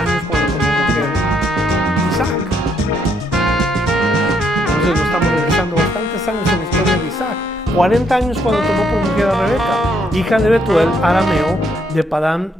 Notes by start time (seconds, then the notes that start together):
0.06 C#3 G#3 G#4, closed hi-hat, shekere
0.22 F3, muted fingered electric bass stroke, shekere
0.31 A#1 G#3 A#3 C#4 D#4 F4 G#4 C5, kick, snare, closed hi-hat, shekere
0.35 G#4 C5
0.48 D#3, kick, snare, closed hi-hat, shekere
0.59 C#2 G#3 G#4, snare, closed hi-hat, high conga, shekere
0.76 F3 C#4 F4 C5, shekere
0.87 A#2 A#3 D#4 G#4 D#5, kick, closed hi-hat, high conga, low conga, shekere
1.02 C#3 D#3 D#4, closed hi-hat, shekere
1.15 G#1 F3 F#3 C4 F4 A#4, kick, closed hi-hat, shekere
1.30 kick, high conga, shekere
1.41 D#3, kick, snare, closed hi-hat, high conga, shekere
1.57 G#1 A#3 D#4 G#4 C5, snare, shekere
1.69 F#3 C4 A#4, muted clean electric guitar stroke, closed hi-hat, shekere
1.85 F2, shekere
1.96 F3 F#3 C4 F4 A#4, snare, open hi-hat, high conga, low conga, shekere
2.11 G#1 A#3 D#4 G#4 A#4, snare, closed hi-hat, shekere
2.24 D#3, closed hi-hat, shekere
2.39 F#3, muted fingered electric bass stroke, high conga, shekere
2.51 G#1 F#3 C4 F4 A#4 G#5, kick, snare, closed hi-hat, shekere
2.65 D#3, muted fingered electric bass stroke, kick, snare, shekere
2.78 C2 A#3 D#4 G#4 A#4 D#5, closed hi-hat, high conga, shekere
2.93 F3 C4 F4 A#4, shekere
3.05 G#2, kick, closed hi-hat, high conga, low conga, shekere
3.20 C#3, closed hi-hat, shekere
3.31 A#1 F3 G#3 A#3 C#4 D#4 F4 G#4 C5, kick, closed hi-hat, shekere
3.47 kick, shekere
3.59 C#3, kick, snare, closed hi-hat, high conga, shekere
3.75 A#1, snare, closed hi-hat, shekere
3.86 F3 G#3 A#3 C#4 F4 A#4 C5, closed hi-hat, low conga, shekere
4.00 G#2 A#3 D#4 G#4 C5, high conga, shekere
4.14 D#3 G#3 C#4 F4 C5, snare, open hi-hat, high conga, low conga, shekere
4.29 A#1, snare, closed hi-hat, shekere
4.39 C#3 G#3 G#4, closed hi-hat, shekere
4.55 F3, muted fingered electric bass stroke, high conga, shekere
4.66 A#1 F3 G#3 A#3 C#4 D#4 F4 G#4 A#4 C5, kick, snare, closed hi-hat, shekere
4.82 D#3, kick, snare, closed hi-hat, shekere
4.93 C#2 G#3 G#4, snare, closed hi-hat, high conga, shekere
5.08 F3 C#4 F4 C5, muted fingered electric bass stroke, shekere
5.20 A#2 A#3 D#4 G#4 A#4 C5, kick, closed hi-hat, high conga, low conga, shekere
5.35 C#3, closed hi-hat, shekere
5.48 G#1 D#3 F#3 G#3 D#4 F#4 G#4 C5, kick, snare, low conga, shekere
5.52 G#4
5.74 G#1 D#3 F#3 G#3 A#3 D#4 F#4 G#4 C5, kick, snare, low conga, shekere
6.32 G#3
6.45 G#1 D#3 F#3 G#3 D#4 F#4 G#4 C5, kick, snare, low conga, shekere
6.58 F3
6.72 G#1 D#3 F#3 G#3 D#4 F#4 G#4 C5, kick, low conga, shekere
6.84 G#1 D#3 F#3 G#3 A#3 D#4 F#4 G#4 C5, kick, snare, low conga, shekere
7.12 C4
7.66 A#1 A#2 C#3 D#3 G#3 C4 C#4 F4 C5, kick, closed hi-hat
7.94 G#1 D#3, kick, snare, closed hi-hat
8.09 snare, closed hi-hat
8.21 C#2 C#3, kick, closed hi-hat
8.35 A#2 D#3 G#3 C4 C#4 F4 C5, snare
8.48 F#3, closed hi-hat
8.52 D#4
8.62 G#1 C#4 F4 C5, snare, closed hi-hat
8.75 A#1 F3, closed hi-hat
8.90 D#3, kick
9.02 A#2 D#3 G#3 C4 C#4 F4 C5, snare, closed hi-hat
9.17 F3, kick, snare, closed hi-hat
9.31 A#1 A#3, closed hi-hat
9.44 C#3 C#4 F4 C5, snare
9.49 G#3
9.57 A#2 D#3 G#3 A#3, kick, closed hi-hat
9.72 muted clean electric guitar stroke, snare, closed hi-hat
9.84 G#1 D#3 F#3 C4 F4 A#4, kick, closed hi-hat
10.11 F#1 F3, kick, snare, closed hi-hat
10.27 A#2 D#3 G#3 C4, muted fingered electric bass stroke, snare
10.38 C2 D#3, kick, closed hi-hat
10.53 C4 F4 A#4
10.66 F#3 G#3, open hi-hat
10.81 F#1 A#2 D#3 G#3 C4 F4 A#4, closed hi-hat
10.86 A#3
10.93 G#1 F3, snare, closed hi-hat
10.98 C4
11.07 D#3 D#4, kick, snare
11.20 F#3 C4 F4 A#4, snare, closed hi-hat
11.26 D#4
11.35 F3, kick, snare, closed hi-hat
11.48 G#1 A#2 D#3 G#3 C4, closed hi-hat
11.62 D#3 C4 F4 A#4, snare
11.75 closed hi-hat
11.89 D#3, closed hi-hat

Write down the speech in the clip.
años cuando tomó mujer Isaac. Entonces nos estamos regresando bastantes años en la historia de Isaac. 40 años cuando tomó por mujer a Rebeca, hija de Betuel, arameo, de Padán